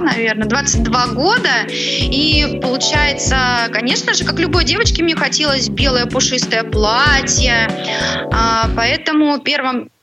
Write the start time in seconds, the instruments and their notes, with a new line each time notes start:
Already playing: tine electric piano E3 A3 B3 C#4 G4
0.11 snare, closed hi-hat
0.42 fretless electric bass C#2, shaker
0.71 fretless electric bass D2, tine electric piano E3 A3 C#4, kick, closed hi-hat
0.76 tine electric piano D4 F#4
1.05 fretless electric bass C#2, closed hi-hat, shaker
1.37 tine electric piano A3 F#4, snare, closed hi-hat
1.56 tine electric piano C#4 A4
1.68 tine electric piano D4 B4, closed hi-hat, shaker
1.87 tine electric piano E4 C#5
1.98 fretless electric bass E2, tine electric piano D3 G#3 B3, kick, closed hi-hat
2.02 tine electric piano C#4 F#4
2.32 fretless electric bass D2, tine electric piano D4 B4 D5, kick, shaker
2.50 tine electric piano E4 C#5
2.63 tine electric piano F#4 D5 F#5, snare, closed hi-hat
2.83 tine electric piano G#4 E5 A5
2.95 fretless electric bass E2, tine electric piano E4 C#5, kick, shaker
3.14 tine electric piano D4 B4
3.25 fretless electric bass A1, tine electric piano E3 A3 B3 C#4 F#4, kick, closed hi-hat
3.58 closed hi-hat, shaker
3.89 snare, closed hi-hat
4.19 fretless electric bass A1, tine electric piano E3 A3 B3, closed hi-hat, shaker
4.23 tine electric piano C4 G4
4.30 tine electric piano C#4
4.54 kick, closed hi-hat
4.85 kick, shaker
5.17 snare, closed hi-hat
5.48 fretless electric bass C#2, shaker
5.77 fretless electric bass D2, tine electric piano E3 A3 C#4, kick, closed hi-hat
5.81 tine electric piano D4 F#4
6.10 fretless electric bass C#2, closed hi-hat, shaker
6.42 tine electric piano A3 F#4, snare, closed hi-hat
6.61 tine electric piano C#4 A4
6.73 tine electric piano D4 B4, kick, shaker
6.93 tine electric piano E4 C#5
7.03 fretless electric bass E2, tine electric piano D3 G#3 B3, kick, closed hi-hat
7.08 tine electric piano C#4 F#4
7.25 snare
7.37 fretless electric bass D2, tine electric piano D4 B4 D5, kick, shaker
7.55 tine electric piano E4 C#5
7.68 tine electric piano F#4 D5 F#5, snare, closed hi-hat
7.88 tine electric piano G#4 E5 A5
8.00 fretless electric bass E2, tine electric piano E4 C#5, shaker
8.19 tine electric piano D4 B4
8.32 fretless electric bass A1, tine electric piano E3 A3 B3 C#4 F#4, kick, snare
8.63 fretless electric bass A1, tine electric piano E3 A3 B3 C#4 F#4, kick, snare